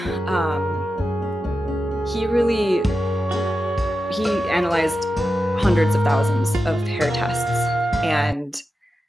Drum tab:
RD |------|xxxxxx|xxxxxx|
SD |------|---r--|---r--|
BD |------|o-o---|o-o---|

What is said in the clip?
um, he really he analyzed hundreds of thousands of hair tests and